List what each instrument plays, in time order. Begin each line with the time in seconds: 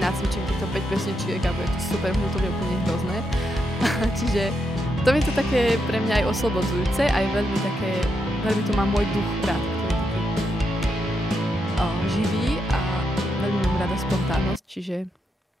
Already playing: overdriven electric guitar C3 E3 G3 C4 E4, analog synth pad G5 B5 E6
0.00 picked electric bass C2, clean electric guitar B4, snare, open hi-hat
0.25 picked electric bass C2, kick, open hi-hat
0.48 picked electric bass E2, clean electric guitar A4, kick, open hi-hat
0.72 picked electric bass C2, clean electric guitar B4, open hi-hat
0.96 picked electric bass G2, snare, open hi-hat
1.09 snare
1.20 picked electric bass A2, clean electric guitar C5, open hi-hat
1.42 picked electric bass E1, distorted electric guitar E2 B2, overdriven electric guitar E3 G#3 B3 E4, clean electric guitar G#4, analog synth pad B4 E5 G#5 D#6, kick, open hi-hat
1.67 picked electric bass E1, kick, open hi-hat
1.90 picked electric bass E1, clean electric guitar B4, snare, open hi-hat
2.14 picked electric bass E1, kick, open hi-hat
2.27 snare
2.38 picked electric bass E1, clean electric guitar G#4, kick, open hi-hat
2.62 picked electric bass B1, clean electric guitar B4, open hi-hat
2.85 picked electric bass E1, snare, open hi-hat
3.08 picked electric bass E1, clean electric guitar C#5, open hi-hat
3.32 picked electric bass E1, distorted electric guitar E2 B2, overdriven electric guitar E3 G#3 B3 E4, clean electric guitar G#4, kick, open hi-hat
3.56 picked electric bass E1, kick, open hi-hat
3.80 picked electric bass E1, clean electric guitar B4, snare, open hi-hat
4.03 picked electric bass E1, kick, open hi-hat
4.17 snare
4.27 picked electric bass G#1, clean electric guitar G#4, kick, open hi-hat
4.51 picked electric bass E1, clean electric guitar B4, open hi-hat
4.74 picked electric bass B1, snare
4.86 high tom
4.98 picked electric bass C#2, clean electric guitar C#5, mid tom
5.10 floor tom
5.20 picked electric bass C2, overdriven electric guitar C3 E3 G3 C4 E4, clean electric guitar G4, analog synth pad G5 B5 E6, kick, crash
5.45 picked electric bass C2
5.68 picked electric bass E2, clean electric guitar B4, snare, tambourine, crash
5.92 picked electric bass G2
6.05 snare
6.15 picked electric bass E2, clean electric guitar A4, kick, crash
6.39 picked electric bass C2, clean electric guitar B4
6.62 picked electric bass C2, snare, tambourine, crash
6.85 picked electric bass C2, overdriven electric guitar C3 E3 G3 C4 E4, clean electric guitar C5, kick
7.08 picked electric bass C2, overdriven electric guitar C3 E3 G3 C4 E4, clean electric guitar G4, kick, crash
7.33 picked electric bass C2
7.55 picked electric bass C3, clean electric guitar B4, snare, tambourine, crash
7.80 picked electric bass A2
7.93 snare
8.02 picked electric bass C2, clean electric guitar A4, kick, crash
8.27 picked electric bass A1, clean electric guitar B4
8.49 picked electric bass A2, snare, tambourine, crash
8.72 picked electric bass C2, overdriven electric guitar C3 E3 G3 C4 E4, clean electric guitar C5, kick
8.96 picked electric bass A1, overdriven electric guitar A2 E3 A3 C#4 E4, clean electric guitar G#4, analog synth pad C#5 E5 G#5, kick, crash
9.20 picked electric bass A1
9.43 picked electric bass C#2, clean electric guitar B4, snare, tambourine, crash
9.67 picked electric bass E2
9.90 picked electric bass C#2, clean electric guitar A4, kick, crash
10.14 picked electric bass A1, clean electric guitar B4
10.36 picked electric bass A1, snare, tambourine, crash
10.59 picked electric bass A1, overdriven electric guitar A2 E3 A3 C#4 E4, clean electric guitar C#5, kick
10.82 picked electric bass A1, overdriven electric guitar A2 E3 A3 C#4 E4, clean electric guitar G#4, analog synth pad B5, kick, crash
11.07 picked electric bass A1
11.30 picked electric bass A2, clean electric guitar B4, snare, tambourine, crash
11.54 picked electric bass F#2
11.67 snare
11.77 picked electric bass A1, clean electric guitar A4, kick, crash
12.00 picked electric bass F#1, clean electric guitar B4
12.24 picked electric bass F#2, snare, tambourine, crash
12.46 picked electric bass A1, overdriven electric guitar A2 E3 A3 C#4 E4, clean electric guitar C#5, kick
12.70 picked electric bass C2, overdriven electric guitar C3 E3 G3 C4 E4, analog synth pad C4 G5, clean electric guitar G4, kick, crash
12.94 picked electric bass C2
13.17 picked electric bass E2, clean electric guitar B4, snare, tambourine, crash
13.40 picked electric bass G2
13.64 picked electric bass E2, clean electric guitar A4, kick, crash
13.86 picked electric bass C2, clean electric guitar B4
14.10 picked electric bass C2, snare, tambourine, crash
14.33 picked electric bass C2, overdriven electric guitar C3 E3 G3 C4 E4, clean electric guitar C5, kick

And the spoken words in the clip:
nacvičím, týchto 5 pesničiek a bude to super, možno to bude úplne hrozné. Čiže v tom je to také pre mňa aj oslobodzujúce, aj veľmi také, veľmi to má môj mhm. duch rád, ktorý je taký uh, živý a veľmi mám rada spontánnosť, čiže